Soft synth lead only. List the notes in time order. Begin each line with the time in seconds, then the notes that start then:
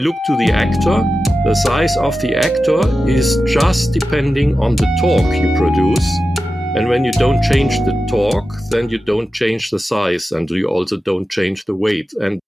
0.09 G5
0.48 G#5
0.88 G5
1.28 F5
2.07 D#5
2.46 C5
2.85 A#4
4.82 F#5
5.59 G#5
6.37 F#5
7.16 F5
7.55 F#5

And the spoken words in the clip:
look to the actor, the size of the actor is just depending on the torque you produce. And when you don't change the torque, then you don't change the size and you also don't change the weight. And